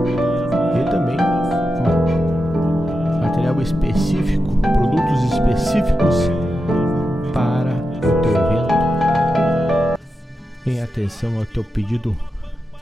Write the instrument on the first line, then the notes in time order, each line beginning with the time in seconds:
felt piano
Already playing: B1 B2 D4 F4 B4
0.18 D5
0.52 F3 B3 D4 E5
0.87 F5
1.19 F3 B3 D4 G5
1.51 F5
1.85 E1 E2 G#4 B4 E5
2.54 E3 G#3 D4
2.88 E5
3.05 E5
3.24 E3 G#3 D4 G#5
3.95 G1 G2
4.63 G3 A3 B3 G5
4.97 A5
5.31 G3 A3 B3 F5
5.66 E5
5.99 F1 F2 F4 A4 D5
6.68 F3 A3 D4 F4 A4
7.37 F3 A3 D4
8.02 E1 E2 E4 G#4 B4
8.35 E5
8.69 E3 G#3 B3 G#5
9.01 G#5
9.08 F5
9.15 G#5
9.35 E3 G#3 B3 E5
9.69 D5